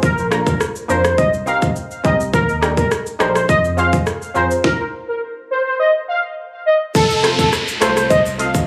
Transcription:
0.03 A#1 A#4, kick, shaker
0.18 shaker
0.31 A#3 D4 F4 A#4, cross-stick, shaker
0.47 A#4, kick, shaker
0.60 cross-stick, shaker
0.76 shaker
0.88 F2 A#3 D4 F4 A#4 C5, shaker
1.05 C5, cross-stick, shaker
1.18 C2 D#5, kick, shaker
1.34 shaker
1.46 C4 D#4 G4 A#4 F5, shaker
1.62 kick, shaker
1.76 shaker
1.91 shaker
2.04 C2 C4 D#4 G4 A#4 D#5, kick, shaker
2.20 shaker
2.33 D#2 A#4, kick, shaker
2.49 shaker
2.61 D4 D#4 G4 A#4, cross-stick, shaker
2.77 A#4, kick, shaker
2.91 cross-stick, shaker
3.06 shaker
3.19 A#1 D4 D#4 G4 A#4 C5, cross-stick, shaker
3.35 C5, cross-stick, shaker
3.49 F2 D#5, kick, shaker
3.64 shaker
3.77 C4 F4 G#4 C5 F5, shaker
3.93 kick, shaker
4.07 cross-stick, shaker
4.22 shaker
4.34 F2 C4 F4 G#4 A#4 C5, shaker
4.51 shaker
4.64 A#4, kick, snare
5.08 A#4
5.51 C5
5.66 C5
5.80 D#5
6.08 F5
6.66 D#5
6.95 F1 A4, kick, downlifter, shaker
7.10 shaker
7.23 A3 C4 F4 A4 C5, cross-stick, closed hi-hat, shaker
7.39 A4, kick, shaker
7.53 cross-stick, shaker
7.68 shaker
7.80 C2 A3 C4 F4 A4 C5, cross-stick, closed hi-hat, shaker
7.97 C5, cross-stick, shaker
8.10 D#5, kick, shaker
8.26 shaker
8.38 A3 C4 F4 A4 D#5 F5, closed hi-hat, shaker
8.54 kick, shaker

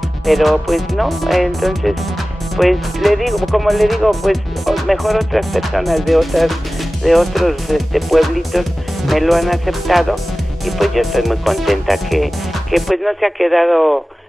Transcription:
Already playing: E3
0.03 E3, kick, closed hi-hat
0.14 E1 D3
0.25 E1 G3, open hi-hat
0.35 E1 F#3, closed hi-hat
0.46 G3, kick, clap, closed hi-hat
0.57 E1
0.68 E1 E3, open hi-hat
0.79 E1 F#3, closed hi-hat
0.89 B3, kick, closed hi-hat
1.00 E1 E3
1.11 E2 E3 B3, open hi-hat
1.22 E1 B3 E4, closed hi-hat
1.32 B3, kick, clap, closed hi-hat
1.43 E1
1.54 E2, open hi-hat
1.65 E1 F#3, closed hi-hat
1.76 E3 E4, kick, closed hi-hat
1.86 E2 D3
1.97 E2 G3 B3, open hi-hat
2.08 E2 F#3 B3, closed hi-hat
2.19 G3, kick, clap, closed hi-hat
2.30 D1
2.40 E1 E3, open hi-hat
2.51 E1 F#3, closed hi-hat
2.62 B3, kick, closed hi-hat
2.73 E1 E3 B3
2.84 E1 E3 B3, clap, open hi-hat
2.94 E1 E4, closed hi-hat
3.05 B3, kick, clap, closed hi-hat
3.16 E1
3.27 E1, open hi-hat
3.37 E1 F#3, closed hi-hat
3.48 E3, kick, closed hi-hat
3.59 E1 D3
3.70 E1 G3, open hi-hat
3.81 E1 F#3, closed hi-hat
3.91 G3, kick, clap, closed hi-hat
4.02 E1
4.13 E1 E3, open hi-hat
4.24 E1 F#3, closed hi-hat
4.35 B3, kick, closed hi-hat
4.45 E1 E3
4.56 E2 E3, open hi-hat
4.67 E1 E4, closed hi-hat
4.78 B3, kick, clap, closed hi-hat
4.89 E1
4.99 E2, open hi-hat
5.10 E1 F#3, closed hi-hat
5.21 E3, kick, closed hi-hat
5.32 E2 D3
5.43 E2 G3, open hi-hat
5.53 E2 F#3, closed hi-hat
5.64 G3, kick, clap, closed hi-hat
5.75 D1
5.86 E1 E3, open hi-hat
5.97 E1 F#3, closed hi-hat
6.07 B3, kick, snare, closed hi-hat
6.18 G1 E3, snare
6.29 G1 E3, open hi-hat
6.36 G1 E3, snare, closed hi-hat
6.50 E4, kick, snare, clap, closed hi-hat
6.61 E1, snare
6.72 E1, open hi-hat
6.79 E1 E3, snare, closed hi-hat
6.94 E3, kick, closed hi-hat, crash, ride
7.04 E1 D3
7.15 E1 G3, open hi-hat, ride
7.26 E1 F#3, closed hi-hat
7.37 G3, kick, clap, closed hi-hat, ride
7.48 E1
7.58 E1 E3, open hi-hat, ride
7.69 E1 F#3, closed hi-hat
7.80 B3, kick, closed hi-hat, ride
7.91 E1 E3
8.02 E2 E3 B3, open hi-hat, ride
8.12 E1 B3 E4, closed hi-hat
8.23 B3, kick, clap, closed hi-hat, ride
8.34 E1
8.45 E2, open hi-hat, ride
8.56 E1 F#3, closed hi-hat
8.66 E3 E4, kick, closed hi-hat, ride
8.77 E2 D3
8.88 E2 G3, open hi-hat, ride
8.99 E2 F#3, closed hi-hat
9.09 G3, kick, clap, closed hi-hat, ride
9.20 D1
9.31 E1 E3 G4, open hi-hat, ride
9.42 E1 F#3 G4, closed hi-hat
9.53 B3, kick, closed hi-hat, ride
9.63 E1 E3
9.74 E1 E3 G4, clap, open hi-hat, ride
9.85 E1 E4, closed hi-hat
9.96 B3, kick, clap, closed hi-hat, ride
10.07 E1
10.17 E1, open hi-hat, ride
10.28 E1 F#3, closed hi-hat
10.39 E3, kick, closed hi-hat, ride
10.50 E1 D3
10.61 E1 G3, open hi-hat, ride
10.71 E1 F#3, closed hi-hat
10.82 G3, kick, clap, closed hi-hat, ride
10.93 E1
11.04 E1 E3, open hi-hat, ride
11.14 E1 F#3, closed hi-hat
11.25 B3, kick, closed hi-hat, ride
11.36 E1 E3
11.47 E2 E3, open hi-hat, ride
11.58 E1 E4, closed hi-hat
11.68 B3, kick, clap, closed hi-hat, ride
11.79 E1
11.90 E2, open hi-hat, ride
12.01 E1 F#3, closed hi-hat
12.12 E3, kick, closed hi-hat, ride
12.22 E2 D3
12.33 E2 G3, open hi-hat, ride
12.44 E2 F#3, closed hi-hat
12.55 G3, kick, clap, closed hi-hat, ride
12.66 D1
12.76 E1 E3, open hi-hat, ride
12.87 E1 F#3, closed hi-hat

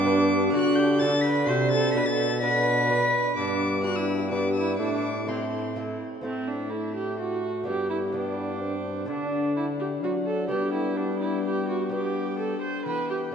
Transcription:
Already playing: G2 B3 D4 D6
0.05 D4 G4 B4
0.53 D3 D4 F#4 F#6
0.75 G4 G6
0.99 D4 F#4 A4 A6
1.21 B4 B6
1.46 C3 D4 F#4 A4 C5 C7
1.71 A4 A6
1.94 B2 D4 B4 B6
2.06 A4 A6
2.40 D4 F#4 B4 B6
2.89 D4 F#4 B4
3.36 G2 B3 D4 D6
3.83 D4 F#4 G4 B4 F#6
3.96 E4 E6
4.30 B3 D4 G4 B4 D6
4.54 E4 E6
4.77 A2 A3 D4 D6
5.26 A3 C4 E4 A4 C6
5.76 A3 E4 A4
6.21 A2 A3 C4 E4 A4 E5
6.48 D4
6.70 A3 E4 E5
6.95 G4
7.20 F#4 F#5
7.64 G2 B3 D4 G4
7.68 G5
7.90 E4
8.12 B3 D4 G5
8.60 C4
9.05 D3 A3 D4 F#5
9.56 E4
9.80 G4
10.03 F#3 D4 F#4 F#5
10.26 A4
10.48 G3 B3 D4 G4 G5
10.73 E4
10.95 B3 D4 G5
11.20 E4
11.45 G4
11.68 F#4
11.89 B3 D4 G4 G5
12.39 A4
12.62 C5
12.86 E3 B3 B4 G5
13.10 G4

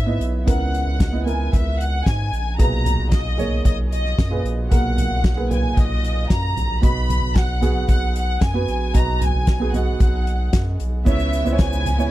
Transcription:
Already playing: G#2 C#3 B3 E4 C#5 E5
0.06 B3 E4 D#5
0.20 B1, closed hi-hat
0.46 C#2 C#3 B3 E4 A#4 F#5, kick, closed hi-hat
0.74 closed hi-hat
0.86 C#2
1.00 C#2, kick, snare, closed hi-hat
1.12 B3 E4 D#5
1.25 B3 E4 A#4 G#5, closed hi-hat
1.53 C#2 E5, kick, closed hi-hat
1.80 F#5, closed hi-hat
2.06 G#2 G#5, kick, snare, closed hi-hat
2.33 A#1, closed hi-hat
2.58 B1 A#2 B2 G#4 B4 A#5, kick, closed hi-hat
2.86 closed hi-hat, floor tom
2.99 B1
3.12 B1 D#5, kick, snare, closed hi-hat
3.37 A#3 G#4 C#5, closed hi-hat, floor tom
3.65 B1 D#5, kick, closed hi-hat
3.92 D#5, closed hi-hat
4.05 snare
4.18 F#2, kick, snare, closed hi-hat
4.30 A#2 G#4 B4
4.45 A#1, closed hi-hat
4.69 B1 B2 A#3 G#4 A#4 F#5, kick, closed hi-hat
4.98 closed hi-hat, floor tom
5.11 B1
5.24 B1, kick, snare, closed hi-hat
5.36 A#3 G#4 B4
5.49 A#2 G#4 B4 G#5, closed hi-hat, floor tom
5.77 B1 D#5, kick, closed hi-hat
6.04 closed hi-hat
6.30 F#2 A#5, kick, snare, closed hi-hat
6.56 A#1, closed hi-hat, floor tom
6.81 B1 B2 B3 F#4 D#5 B5, kick, closed hi-hat
7.10 closed hi-hat, floor tom
7.22 B1
7.35 B1 F#5, kick, snare, closed hi-hat
7.61 B3 F#4 G#4, closed hi-hat, floor tom
7.89 B1 F#5, kick, closed hi-hat
8.16 F#5, closed hi-hat
8.41 F#2 G#5, kick, snare, closed hi-hat
8.54 B3 F#4 B4
8.68 A#1, closed hi-hat
8.94 B1 B2 B3 F#4 D#5 A#5, kick, closed hi-hat
9.21 G#5, closed hi-hat, floor tom
9.35 B1
9.47 B1, kick, snare, closed hi-hat
9.60 B3 F#4 G#4
9.73 B3 F#4 D#5 F#5, closed hi-hat, floor tom
10.00 B1, kick, closed hi-hat
10.27 closed hi-hat
10.53 F#2, kick, snare, closed hi-hat
10.80 B1, closed hi-hat
11.05 C#2 C#3 G#3 B3 E4 C#5 E5, kick, crash, shaker
11.19 shaker
11.33 closed hi-hat, shaker
11.44 C#2 B3 E4 C5, shaker
11.53 C#5
11.58 C#2 G#5, kick, snare, closed hi-hat, shaker
11.73 shaker
11.86 closed hi-hat, floor tom
11.98 B3 E4 C#5, shaker

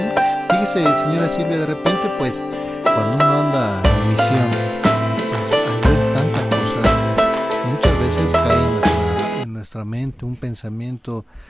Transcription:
Already playing: G2 D3 G3 C4 D4 G4 A5
0.17 C4 D4 G4 G5
0.21 G3
0.50 G3 C4 D4 F5
0.55 G4
0.85 G2 D3 G3 C4 D4 G4 E5
1.18 G3 C4 D4 G4
1.51 G3 C4 D4 G4
1.84 G2 D3 G3 C4 D4 G4 D5
2.17 G3 C4 D4 G4
2.51 G3 C4 D4 G4
2.84 G2 D3 G3 C4 D4 E4 G4 E5
3.17 G3 C4 D4 E4 G4 E5
3.49 G3 C4 D4 G4
3.83 A2 C3 E3 A3 C4 D4 E4 A4 B4 D5, kick, clap, ride
4.02 clap
4.16 A3 B3 C4 F4 B4 F5, ride
4.35 clap
4.50 A3 C4 B4, ride
4.83 A2 E3 A3 C4 E4 B4 E5, snare, clap, ride
5.17 A3 C4 E4 B4, ride
5.34 clap
5.50 A3 C4 D4 E4 A4 B4 D5, ride
5.84 A2 E3 A3 C4 E4 C5, kick, clap, ride
6.02 clap
6.18 A3 C4 E4, ride
6.35 clap
6.50 A3 C4 D4 E4 B4 D5, ride
6.84 A2 E3 A3 C4 E4 B4 E5, kick, snare, clap, ride
7.17 A3 C4 E4 B4 E5, ride
7.35 clap
7.50 A3 C4 E4 A4 B4, ride
7.83 E2 E3 G#3 B3 D4 E4 G#4 D5, kick, clap, ride
8.02 clap
8.17 B3 E4 G#4, ride
8.21 B3
8.34 E4 E5, clap
8.50 G#3 B3 E4 E5, ride
8.55 G#4
8.83 E2 B3 E4 G#4 G#5, snare, clap, ride
8.87 E3 G#3
9.18 G#3 B3 E4, ride
9.22 G#4

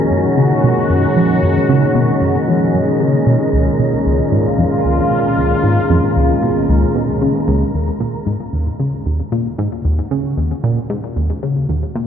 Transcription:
Already playing: A#2 D#3 G#3 C#4 F#4 G#4 A#4
0.11 F#2
0.37 C#3
0.64 B2
0.90 F#2
1.16 F3
1.43 F#2
1.69 C#3
1.95 B2
2.22 F#2
2.48 F3
2.74 F#2
3.00 C#3
3.27 B2
3.53 C#2 A#2
3.79 B2
3.90 F4
4.06 C#2
4.32 G#2
4.58 F2
4.85 C#2
5.11 B2
5.37 C#2
5.64 G#2
5.90 F2
6.16 C#2
6.42 B2
6.69 C#2
6.95 B2
7.22 C#3
7.48 C#2
7.74 D#2
7.79 D#3
8.00 A#2
8.24 G#2 C#4
8.46 F#4
8.53 D#2
8.80 C#3
9.06 D#2
9.32 A#2
9.58 G#2
9.85 D#2
10.11 C#3
10.37 D#2
10.64 A#2
10.90 G#2
11.16 D#2
11.43 C#3
11.69 D#2
11.95 A#2

